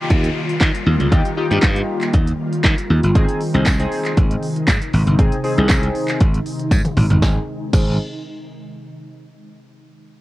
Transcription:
0.00 7.18 D#3 medium
0.00 3.11 G3 medium
0.00 3.11 A#3 medium
0.00 0.39 D#4 medium
0.00 0.40 F4 medium
0.00 3.11 F4 medium
0.00 0.40 G4 loud
0.00 downlifter medium
0.10 0.28 D#2 loud
0.10 kick loud
0.10 closed hi-hat medium
0.24 closed hi-hat medium
0.49 closed hi-hat soft
0.60 0.70 D#3 loud
0.60 kick loud
0.60 snare medium
0.60 clap loud
0.60 closed hi-hat medium
0.75 closed hi-hat medium
0.86 0.96 D#2 medium
1.00 1.08 C#2 medium
1.00 closed hi-hat medium
1.12 1.21 D#2 loud
1.12 1.29 D#4 medium
1.12 1.29 F4 medium
1.12 1.29 G4 loud
1.12 kick loud
1.12 closed hi-hat medium
1.25 closed hi-hat medium
1.37 1.46 D#4 medium
1.37 1.46 F4 medium
1.37 1.46 G4 loud
1.50 1.59 G2 medium
1.50 2.17 D#4 medium
1.50 2.17 F4 medium
1.50 2.18 G4 loud
1.50 closed hi-hat soft
1.62 1.81 G2 loud
1.62 kick loud
1.62 snare loud
1.62 clap loud
1.62 closed hi-hat medium
1.76 closed hi-hat medium
2.01 clap medium
2.01 closed hi-hat soft
2.14 2.32 D#2 loud
2.14 kick loud
2.14 closed hi-hat medium
2.27 closed hi-hat medium
2.53 closed hi-hat soft
2.64 2.74 D#3 loud
2.64 kick loud
2.64 snare medium
2.64 clap loud
2.64 closed hi-hat medium
2.78 closed hi-hat medium
2.90 2.99 D#2 medium
3.03 3.12 G1 medium
3.03 closed hi-hat medium
3.15 3.25 G#1 loud
3.15 7.18 C3 medium
3.15 7.18 G#3 medium
3.15 3.41 C4 medium
3.15 3.41 D#4 medium
3.15 7.18 D#4 medium
3.15 3.41 G#4 loud
3.15 kick loud
3.15 closed hi-hat medium
3.29 closed hi-hat medium
3.41 open hi-hat medium
3.54 3.63 C2 medium
3.54 3.70 C4 medium
3.54 3.71 D#4 medium
3.54 3.71 G#4 loud
3.54 closed hi-hat soft
3.65 3.84 C2 medium
3.65 kick loud
3.65 snare loud
3.65 clap loud
3.65 closed hi-hat medium
3.65 tambourine loud
3.79 4.46 C4 medium
3.79 4.46 D#4 medium
3.79 4.47 G#4 loud
3.79 closed hi-hat medium
3.92 open hi-hat medium
4.05 clap medium
4.05 closed hi-hat soft
4.17 4.35 G#1 loud
4.17 kick loud
4.17 closed hi-hat medium
4.31 closed hi-hat medium
4.43 open hi-hat medium
4.56 closed hi-hat soft
4.67 4.77 G#2 loud
4.67 kick loud
4.67 snare medium
4.67 clap loud
4.67 closed hi-hat medium
4.67 tambourine medium
4.82 closed hi-hat medium
4.93 5.03 G#1 medium
4.93 open hi-hat medium
5.07 5.15 G1 medium
5.07 closed hi-hat soft
5.18 5.36 C4 medium
5.18 5.36 D#4 medium
5.18 5.36 G#4 loud
5.18 kick loud
5.18 closed hi-hat medium
5.32 closed hi-hat medium
5.44 5.53 C4 medium
5.44 5.53 D#4 medium
5.44 5.53 G#4 loud
5.44 open hi-hat medium
5.57 5.66 C2 medium
5.57 6.24 C4 medium
5.57 6.24 D#4 medium
5.57 6.25 G#4 loud
5.57 closed hi-hat soft
5.69 5.87 C2 medium
5.69 kick loud
5.69 snare loud
5.69 clap loud
5.69 closed hi-hat medium
5.69 tambourine loud
5.83 closed hi-hat medium
5.95 open hi-hat medium
6.08 clap medium
6.08 closed hi-hat soft
6.20 6.38 G#1 loud
6.20 kick loud
6.20 closed hi-hat medium
6.34 closed hi-hat medium
6.46 open hi-hat medium
6.59 closed hi-hat soft
6.71 6.81 G#2 loud
6.71 kick loud
6.71 closed hi-hat medium
6.71 high tom medium
6.71 tambourine medium
6.85 closed hi-hat medium
6.85 mid tom medium
6.97 7.06 G#1 medium
6.97 mid tom loud
6.97 open hi-hat medium
7.10 7.19 G1 medium
7.10 closed hi-hat soft
7.10 floor tom medium
7.22 7.37 G#1 loud
7.22 7.37 C4 medium
7.22 7.37 D#4 medium
7.22 7.37 G#4 medium
7.22 kick loud
7.22 snare medium
7.22 tambourine medium
7.73 7.97 G#1 loud
7.73 7.97 C4 medium
7.73 7.97 D#4 medium
7.73 7.97 G#4 medium
7.73 kick loud
7.73 crash medium
7.73 tambourine medium

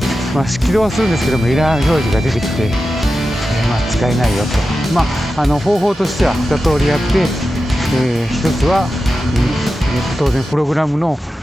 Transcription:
0.00 0.53 B1 medium
0.00 0.30 E2 medium
0.00 0.30 B2 loud
0.00 0.31 E3 loud
0.00 0.28 D5 medium
0.00 snare loud
0.00 open hi-hat medium
0.32 0.59 E2 medium
0.32 0.59 B2 medium
0.61 0.87 E1 medium
0.61 0.89 E2 medium
0.61 0.89 B2 medium
0.61 kick loud
0.61 open hi-hat medium
0.91 1.18 E1 medium
0.91 1.20 E2 medium
0.91 1.20 B2 medium
0.91 1.20 E3 medium
0.91 1.51 G5 medium
1.21 1.74 E1 loud
1.21 1.49 E2 medium
1.21 1.49 B2 medium
1.21 snare loud
1.21 open hi-hat medium
1.51 1.79 E2 medium
1.51 1.79 B2 medium
1.51 1.67 D5 loud
1.67 1.97 E5 medium
1.80 2.08 E1 medium
1.80 2.10 E2 loud
1.80 2.10 B2 loud
1.80 2.10 E3 loud
1.80 kick loud
1.80 open hi-hat medium
1.98 2.27 G5 medium
2.12 2.38 E1 medium
2.12 2.39 E2 medium
2.12 2.40 B2 medium
2.12 kick medium
2.28 2.56 E5 medium
2.42 2.70 E2 medium
2.42 2.94 E2 loud
2.42 2.70 B2 medium
2.42 snare loud
2.42 open hi-hat medium
2.57 3.01 E5 loud
2.72 3.01 E2 medium
2.72 3.01 B2 medium
2.72 3.01 E3 loud
2.72 kick medium
3.02 3.29 D2 medium
3.02 3.31 D3 loud
3.02 3.31 A3 medium
3.02 3.32 D4 loud
3.02 4.20 D5 loud
3.02 kick loud
3.02 open hi-hat medium
3.19 snare soft
3.33 3.59 G#1 loud
3.33 3.61 D3 medium
3.33 3.62 A3 medium
3.33 3.62 D4 medium
3.62 4.15 A1 medium
3.62 3.91 A2 loud
3.62 3.92 E3 loud
3.62 3.92 A3 medium
3.62 kick medium
3.79 kick medium
3.93 4.20 A2 medium
3.93 4.21 E3 medium
3.93 kick medium
4.09 snare medium
4.23 4.38 E1 medium
4.23 4.37 E2 medium
4.23 4.38 B2 loud
4.23 kick loud
4.23 crash loud
4.23 crash medium
4.39 4.53 E1 medium
4.39 4.53 E2 medium
4.39 4.54 B2 medium
4.54 4.68 G1 medium
4.54 4.68 G2 loud
4.54 4.67 D3 loud
4.54 kick loud
4.54 crash medium
4.68 4.83 D2 loud
4.68 4.83 D3 medium
4.68 4.83 A3 loud
4.83 muted distorted electric guitar stroke medium
4.83 muted fingered electric bass stroke soft
4.83 snare loud
4.83 crash medium
4.98 5.27 E1 loud
4.98 5.28 E2 medium
4.98 5.28 B2 medium
4.98 5.28 E3 loud
4.98 kick loud
5.15 crash medium
5.30 muted distorted electric guitar stroke medium
5.45 kick loud
5.45 crash medium
5.75 crash medium
6.05 snare loud
6.05 crash medium
6.19 6.33 E1 medium
6.19 6.33 E2 medium
6.19 6.34 B2 loud
6.19 kick loud
6.34 6.48 E1 medium
6.34 6.48 E2 soft
6.34 6.49 B2 medium
6.34 crash medium
6.49 6.77 E1 medium
6.49 6.74 E2 medium
6.49 6.74 B2 medium
6.65 kick loud
6.65 crash medium
6.80 7.08 A#1 loud
6.80 7.09 A#2 medium
6.80 7.09 F3 medium
6.80 7.10 A#3 medium
6.80 kick medium
6.95 crash medium
7.10 7.24 D2 loud
7.10 7.25 D3 medium
7.10 7.25 A3 medium
7.10 kick loud
7.25 7.39 E1 medium
7.25 7.40 E2 medium
7.25 7.40 B2 medium
7.25 snare loud
7.25 crash medium
7.40 7.54 E1 medium
7.40 7.55 E2 medium
7.40 7.55 B2 medium
7.55 7.69 E1 medium
7.55 7.69 E2 medium
7.55 7.70 B2 medium
7.55 crash medium
7.70 7.84 E1 medium
7.70 7.85 E2 loud
7.70 7.84 B2 loud
7.70 kick medium
7.84 7.99 D2 medium
7.84 7.99 D3 loud
7.84 7.99 A3 loud
7.84 crash medium
8.00 muted fingered electric bass stroke soft
8.00 muted distorted electric guitar stroke medium
8.15 muted fingered electric bass stroke soft
8.15 muted distorted electric guitar stroke medium
8.15 crash medium
8.30 8.45 E1 medium
8.30 8.45 E2 medium
8.30 8.45 B2 medium
8.45 8.60 E1 medium
8.45 8.60 E2 medium
8.45 8.61 B2 medium
8.45 snare loud
8.45 crash medium
8.60 8.75 E1 loud
8.60 8.75 E2 loud
8.60 8.75 B2 loud
8.60 kick loud
8.75 8.90 E1 medium
8.75 8.91 E2 medium
8.75 8.91 B2 medium
8.75 crash medium
8.92 9.05 E1 medium
8.92 9.05 E2 medium
8.92 9.06 B2 medium
9.06 9.20 E1 medium
9.06 9.20 E2 loud
9.06 9.20 B2 loud
9.06 kick loud
9.06 crash medium
9.22 9.35 E1 medium
9.22 9.36 E2 medium
9.22 9.37 B2 medium
9.36 9.50 G1 loud
9.36 9.51 G2 loud
9.36 9.51 D3 loud
9.36 kick loud
9.36 crash medium
9.52 9.66 D2 loud
9.52 9.66 D3 loud
9.52 9.66 A3 loud
9.66 muted fingered electric bass stroke soft
9.66 muted distorted electric guitar stroke medium
9.66 snare loud
9.66 crash medium
9.81 10.09 E1 medium
9.81 10.10 E2 medium
9.81 10.11 B2 loud
9.81 10.11 E3 loud
9.81 kick loud
9.96 crash medium
10.12 muted distorted electric guitar stroke medium
10.26 kick loud
10.26 crash medium
10.41 snare soft

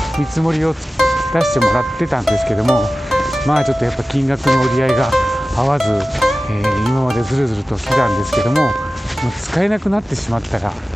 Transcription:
0.00 1.80 D3 medium
0.00 0.12 A4 medium
0.14 0.73 G4 medium
0.99 1.37 C5 loud
1.41 1.59 D5 medium
1.61 2.21 C5 medium
2.27 2.65 E5 medium
2.65 5.32 D3 medium
2.65 3.08 D5 medium
3.11 3.31 C5 medium
3.33 3.53 D5 medium
3.56 4.19 E5 medium
4.43 6.20 C3 soft
4.43 4.87 C5 medium
4.89 5.10 D5 medium
5.12 5.74 C5 medium
5.80 6.19 E5 medium
6.18 8.72 D3 medium
6.18 6.61 D5 medium
6.64 6.83 C5 medium
6.86 7.05 A4 medium
7.10 7.67 G4 medium
7.86 9.38 C3 medium
7.91 8.29 C5 medium
8.33 8.51 D5 medium
8.56 9.13 C5 medium
9.17 9.38 A4 medium

